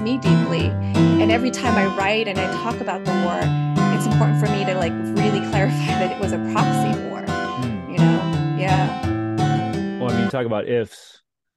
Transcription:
Already playing: C3
0.24 E3 A#3 C4 E4
0.42 C4 E4
0.59 G2
0.94 E3 A#3 C4 E4
1.12 C4 E4
1.30 G3
1.65 G3 B3 F4
1.82 B3 F4
2.00 D3
2.35 G3 B3 F4
2.52 B3 F4
2.70 G3
3.05 G3 B3 F4
3.23 B3 F4
3.42 D3
3.76 G3 B3 F4
3.94 B3 F4
4.11 D3
4.45 D3 A3 C4 F#4
4.81 A2
5.16 D3 A3 C4 F#4
5.34 C4 F#4
5.53 D3
5.87 D3 A3 C4 F#4
6.05 C4 F#4
6.23 A2
6.57 D3 A3 C4 F#4
6.93 G3
7.27 G3 B3 F4
7.45 B3 F4
7.62 C3
7.97 E3 A#3 C4 E4
8.15 C4 E4
8.33 D3
8.68 D3 A3 C4 F#4
8.85 C4 F#4
9.03 A2
9.38 D3 A3 C4 F#4
9.55 C4 F#4
9.73 G3
10.09 G3 B3 F4
10.26 F4

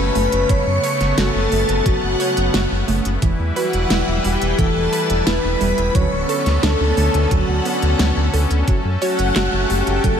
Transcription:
Already playing: C#3 A3 C#4 B4 B5
0.00 F#1
0.15 F#1 A3, open hi-hat
0.32 F#1, closed hi-hat
0.49 F#1 F#3 B3 C#5 C#6, kick, closed hi-hat
0.67 F#2
0.84 C#5, open hi-hat
1.01 F#1, snare, closed hi-hat
1.17 F#1 F#4 A4 A5, snare, closed hi-hat
1.35 F#1
1.52 F#1 A3, open hi-hat
1.69 F#1, closed hi-hat
1.86 F#1 F#3 F#4 F#5, kick, closed hi-hat
2.03 F#1
2.20 C#5, open hi-hat
2.37 F#1, closed hi-hat
2.54 F#1 F#4, snare, closed hi-hat
2.71 F#1
2.88 F#1 A3, open hi-hat
3.05 F#1, closed hi-hat
3.22 E1 E3 G3 E4 B4, kick, closed hi-hat
3.39 E2
3.56 F#4 B4 F#5, open hi-hat
3.73 E1, closed hi-hat
3.90 E1 E4, snare, closed hi-hat
4.08 E1
4.24 E1 G3 G4 G5, open hi-hat
4.42 E1, closed hi-hat
4.59 E1 E3 A4 A5, kick, closed hi-hat
4.76 E1
4.93 B4, open hi-hat
5.10 E1, closed hi-hat
5.27 E1 E4 B4 B5, snare, closed hi-hat
5.44 E1
5.61 E1 G3, open hi-hat
5.78 E1, closed hi-hat
5.95 D2 D3 F#3 B3 C#4 A4 C#5 C#6, kick, closed hi-hat
6.12 D1
6.29 A4, open hi-hat
6.46 D2, snare, closed hi-hat
6.63 D2 D4 A4 A5, snare, closed hi-hat
6.80 D2
6.97 D2 A3, open hi-hat
7.14 D2, closed hi-hat
7.31 D2 F#3 F#4 F#5, kick, closed hi-hat
7.48 D2
7.65 B3, open hi-hat
7.82 D2, closed hi-hat
7.99 D2 F#3, snare, closed hi-hat
8.17 D2
8.34 D2 A4, open hi-hat
8.51 D2, closed hi-hat
8.68 F#1 F#3 A3 A4, kick, closed hi-hat
8.85 F#2
9.02 F#4 C#5 F#5, open hi-hat
9.19 F#1, closed hi-hat
9.36 F#1 F#4, snare, clap, closed hi-hat
9.53 F#1
9.70 F#1 A3 G4 G5, open hi-hat
9.87 F#1, closed hi-hat
10.04 F#1 F#3 A4 A5, kick, closed hi-hat

